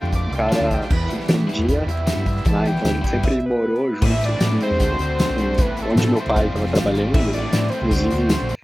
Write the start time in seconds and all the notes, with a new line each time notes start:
Already playing: D3 D4 F4 D5 G5 A5 D6
0.03 F2
0.11 A3, muted overdriven electric guitar stroke, kick, closed hi-hat
0.15 D6
0.30 C2 F4, muted overdriven electric guitar stroke, closed hi-hat
0.35 A5
0.49 D3 A3 D4 F4, snare, closed hi-hat, tambourine
0.60 D2
0.71 F4 G5, muted overdriven electric guitar stroke, kick, closed hi-hat
0.81 snare
0.90 E2 E4 B4 G5 B5, muted overdriven electric guitar stroke, kick, crash
1.09 E3 G3 B3 E4, closed hi-hat
1.20 snare
1.28 E3 B3, muted overdriven electric guitar stroke, snare, closed hi-hat, tambourine
1.48 E3 G3 B3 E4, closed hi-hat
1.58 E2
1.68 G3, muted overdriven electric guitar stroke, kick, closed hi-hat
1.86 E2 E4, muted overdriven electric guitar stroke, closed hi-hat
1.90 E5
2.06 E3 G3 B3 E4, snare, closed hi-hat, tambourine
2.16 G2
2.26 E4, muted overdriven electric guitar stroke, kick, closed hi-hat
2.36 snare
2.45 E2 E3 A5, muted overdriven electric guitar stroke, kick, closed hi-hat
2.64 E3 G3 B3 E4 G5, closed hi-hat
2.76 snare
2.84 D2 B3, muted overdriven electric guitar stroke, snare, closed hi-hat, tambourine
3.02 E3 G3 B3 E4, kick, closed hi-hat
3.07 G5
3.13 G2
3.23 E5, kick, crash
3.46 B4
4.02 A2 E3 A3 C4 E4 E5, kick, crash
4.21 A2 E3 A3 C4 E4, closed hi-hat
4.25 D5
4.40 A2 E3 A3 C4 E4, snare, closed hi-hat, tambourine
4.60 A2 E3 A3 C4 E4 C5, closed hi-hat
4.71 E2
4.79 D2 D3 A3 C4 D4 F#4, kick, closed hi-hat
4.99 D2 D3 A3 C4 D4 F#4, closed hi-hat
5.19 D3 A3 C4 D4 F#4, snare, closed hi-hat, tambourine
5.30 B1
5.38 D3 A3 C4 D4 F#4, closed hi-hat
5.58 A1 A2 E3 A3 C4 E4 B4, kick, closed hi-hat
5.77 A2 E3 A3 C4 E4, closed hi-hat
5.82 A4
5.96 A2 E3, snare, closed hi-hat, tambourine
6.00 A3 C4 E4 A4
6.16 A2 E3 A3 C4 E4 C5, closed hi-hat
6.26 C2
6.35 F1 F3 G3 C4 F4, kick, closed hi-hat
6.53 F1 F3 G3 C4 F4, closed hi-hat
6.66 snare
6.75 F3 G3 C4 F4, snare, closed hi-hat, tambourine
6.84 G#1
6.95 F3 G3 C4 F4, closed hi-hat
7.14 A1 A2 E3 A3 C4 E4 E5, kick, crash
7.33 A2 E3 A3 C4 E4 D5, closed hi-hat
7.52 A2 E3 A3 C4 E4, snare, closed hi-hat, tambourine
7.70 A2 E3 C5, closed hi-hat
7.74 A3 C4 E4
7.81 C2
7.91 D2 D3 A3 C4 D4 F#4, kick, closed hi-hat
8.11 D2 D3 A3 C4 D4 F#4, closed hi-hat
8.29 D3 A3 C4 D4 F#4, snare, closed hi-hat, tambourine
8.41 A#1
8.49 D3 A3 C4 D4 F#4, closed hi-hat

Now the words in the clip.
um cara que empreendia, né? Então a gente sempre morou junto com, com onde meu pai estava trabalhando, né? Inclusive